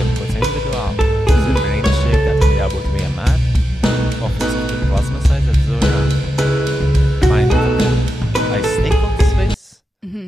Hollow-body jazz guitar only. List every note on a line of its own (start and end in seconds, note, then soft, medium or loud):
0.00 0.46 A4 medium
0.42 1.01 B4 medium
0.99 1.26 A4 medium
1.27 1.57 G#4 medium
1.56 1.83 B4 medium
1.84 2.14 C#5 loud
2.13 2.42 A4 medium
2.41 3.01 B4 medium
7.23 7.50 F#4 medium
7.50 7.88 A4 loud
7.88 8.03 G#4 loud
8.35 8.65 B4 loud
8.64 8.90 A4 medium
8.91 9.18 G#4 medium
9.19 9.54 G#4 medium